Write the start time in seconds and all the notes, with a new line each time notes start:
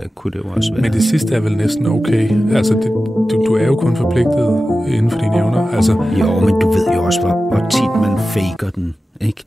0.56 A2 E3 E4
0.77 C3 C4 C5
0.99 A3
1.21 A2 E3 E4
1.65 D4 D5
1.86 E3
2.08 E3 E4
2.29 A2 G#3 G#4
2.50 C3 A3 A4
2.73 A3
2.95 A2 B3 B4
3.16 A3 A4
3.60 E3
3.82 E3 E4
4.03 F2 F3 F4
4.25 D3 D4 D5
4.48 A3
4.69 F2 F3 F4
5.12 E3 E4
5.34 F3
5.56 F3 F4
5.78 F2 A3 A4
5.99 D3 B3 B4
6.21 A3
6.42 F2 A3 A4
6.86 F3 F4
7.08 F3
7.29 F3
7.52 A2 E3 E4
7.73 C3 C4 C5
7.95 A3
8.17 A2 E3 E4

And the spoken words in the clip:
Øh, kunne det jo også være. Men det sidste er vel næsten okay. Altså, det, du, du er jo kun forpligtet inden for dine evner. Altså, Jo, men du ved jo også, hvor, hvor tit man faker den, ikke?